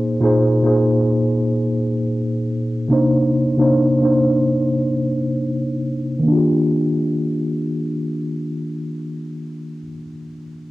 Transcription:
tine electric piano
Already playing: A#2 A#3 D#4 G#4 C5
0.21 A#2 A#3 D#4 G#4
0.25 C5
0.63 A#2 A#3 D#4 G#4
0.67 C5
2.88 C3 A#3 D4 D#4
2.93 C5
3.58 C3 A#3 D4 D#4 C5
4.01 C3 A#3 D4 D#4
4.05 C5
6.20 D#3
6.24 A#3
6.28 D4
6.32 F4
6.37 G4

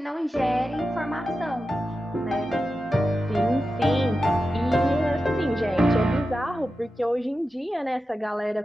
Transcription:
grand piano
0.34 A#1 A#2 A#4 D5
0.73 G5
0.79 F3 A#3 F4 D5 F5
1.26 F3 A#3 F4 D#5 G5
1.69 A1 A2 F5 A5
2.14 F3 C4 F4
2.31 D#5 G5
2.51 F3 C4 F4 C5 F5
2.92 G#1 G#2 A#4 D5
3.35 F3 A#3 F4 D5 F5
3.82 G1 G2 G3 A#3 D#4 D#5 G5
4.23 F1 F2 F5 A5
4.72 D#3 C4 F4 C5 F5
5.26 D#3 C4 F4 A4 C5
5.77 A#1 F2 F3 A#3 D4 F4 D5

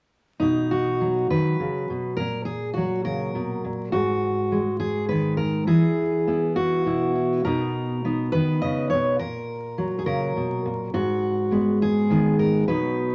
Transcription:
steel-string acoustic guitar
0.40 B2 D#4
0.71 F#4
1.01 F#3
1.30 D#3 B4
1.60 C#3
1.90 B2
2.17 A#2 A#4
2.45 G#4
2.74 F#3 F#4
3.05 C#3 A#4
3.35 B2
3.64 A#2
3.92 G#2 F#4
4.52 G#3
4.80 G#4
5.09 D#3 B4
5.37 A#4
5.67 E3 G#4
6.27 B3 E4
6.56 F#4
6.86 B2 E4
7.15 E4
7.45 B2 B3 D#4 A#4
8.05 B3 D#4
8.32 D#3 B4
8.62 C#3 D#5
8.90 B2 C#5
9.19 A#2 A#4
9.78 F#3
9.99 G#4
10.06 C#3 A#4
10.37 B2
10.66 A#2
10.94 G#2 F#4
11.51 G#3 B3
11.82 G#4
12.10 D#3 B3
12.39 A#4
12.68 B2 F#3 B3 D#4 B4

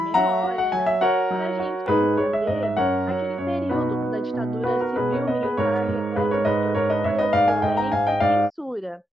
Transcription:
grand piano
Already playing: E4 B5
0.14 F#3 E5 F#5 A#5
0.43 F#4
0.58 F#5
0.72 F#3 G#5
0.86 E5
1.01 F#4 A#4 C#5 F#5
1.30 F#3
1.59 F#4
1.88 G#2 D#4 G#4 B4
2.17 G#3 C#5
2.33 E5
2.47 G#2 D#5
2.63 E5
2.77 F#2 A#4 C#5 F#5
3.08 F#3
3.38 F#2 C#5
3.69 B2 D#4 F#4 B4
4.02 B3
4.34 B2
4.64 B3 F#4 B4
4.80 F#4 A#4
4.96 B2 G#4 B4
5.12 A#4 C#5
5.27 B3 B4 D#5
5.43 G#4 B4
5.57 G#2 A#4 C#5
5.88 G#2
6.16 G#2 G#4 B4
6.31 A#4 C#5
6.45 G#2 B4 D#5
6.75 G#2 A#4 C#5
6.90 B4 D#5
7.04 G#2 C#5 E5
7.19 B4 D#5
7.33 G#2 D5 F5
7.48 F5 G#5
7.62 G#2 D#5 G5
7.77 G5 A#5
7.92 G#2 F5 G#5
8.07 D#5 G5
8.20 G#2 D5 F5

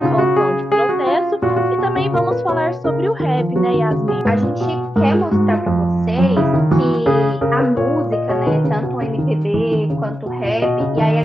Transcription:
grand piano
0.01 C#3 F4
0.18 F#4
0.36 G#4
0.72 G#4
0.89 F#4
1.07 F4
1.42 A#2 F#4
1.49 F4
1.56 F#4
1.78 B2
1.96 C#3
2.14 A#2 A#4
2.31 B4
2.49 B2 C#5
2.84 C#3 A#4
3.20 D#3 A#4
3.38 F3
3.56 F#3 F#4
3.74 D#3
3.90 C#3
4.08 B2 G#4
4.25 G#2 B4
4.43 A#2
4.60 B2
4.96 G#2 A#4
5.13 G#4
5.31 G#2 F#4
5.49 F4
5.66 F2
6.18 F#2
6.37 C#3 E4
6.54 D#3
6.71 E3 F#4
7.06 C#3 G#4
7.41 C#3 A#4
7.60 B4
7.77 A#2 C#5
8.12 D#5
8.29 B2 C#5
8.47 D#3 B4
8.64 C#3
8.83 B2
9.01 C#3
9.18 D#3
9.54 E3
9.71 D#3
9.90 C#3
10.26 B2
10.44 A#2
10.62 B2 D#5
10.80 C#3
10.97 D#3

